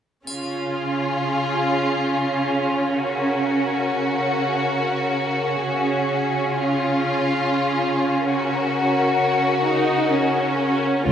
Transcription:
0.27 5.59 C#3 soft
0.27 5.59 C#4 soft
0.27 2.96 F4 soft
0.27 2.95 G#4 soft
0.27 triangle soft
2.98 6.50 F#4 soft
2.98 5.59 A#4 soft
5.62 10.83 C#3 soft
5.62 9.61 C#4 soft
5.62 8.25 G#4 soft
6.52 8.30 F4 soft
8.29 10.83 F#4 soft
8.29 10.83 A#4 soft
9.65 10.09 D#4 soft
10.11 11.07 C#4 soft
11.07 11.11 C#2 soft
11.07 11.11 C#3 soft
11.07 11.11 F4 medium

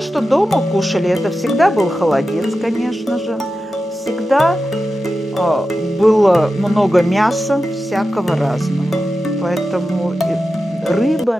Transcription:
0.00 0.17 A3 medium
0.00 0.50 F#4 medium
0.00 0.50 D5 medium
0.18 0.50 A3 medium
0.51 1.79 E3 medium
0.51 1.18 C#5 loud
0.83 2.10 G#3 medium
1.15 1.77 E4 medium
1.15 1.49 B4 medium
1.47 2.44 D4 medium
1.47 1.78 C#5 medium
1.79 2.43 E4 medium
1.79 2.29 B4 medium
2.11 2.44 G#3 medium
2.28 2.43 G#4 medium
2.42 3.73 A3 medium
2.42 3.70 A4 medium
2.75 4.05 E4 medium
3.07 3.72 C#5 medium
3.40 4.40 A5 medium
3.73 4.39 C#5 medium
4.06 4.40 E4 medium
4.06 4.22 B4 medium
4.39 5.70 C#3 medium
4.39 4.74 C#5 loud
4.72 6.02 G#3 medium
4.72 5.06 A4 medium
5.05 5.69 E4 medium
5.05 5.69 G#4 medium
5.37 6.34 C#5 medium
5.70 6.34 E4 medium
5.70 6.36 G#4 medium
6.03 6.35 G#3 medium
6.35 7.64 C#3 medium
6.35 7.27 A4 medium
6.67 7.94 A3 medium
6.99 7.62 E4 medium
7.31 8.28 C#5 medium
7.63 8.28 E4 medium
7.96 8.28 A3 medium
8.28 9.57 D3 medium
8.28 8.89 A4 medium
8.61 9.88 F#3 medium
8.93 9.55 E4 medium
8.93 9.53 C#5 medium
9.25 10.22 D4 medium
9.57 10.22 E4 medium
9.57 10.24 D5 medium
9.89 10.22 F#3 medium
10.21 11.24 E3 medium
10.21 10.88 E5 loud
10.54 11.24 G#3 medium
10.86 11.24 E4 medium
10.86 11.24 C#5 medium
11.19 11.24 B4 medium

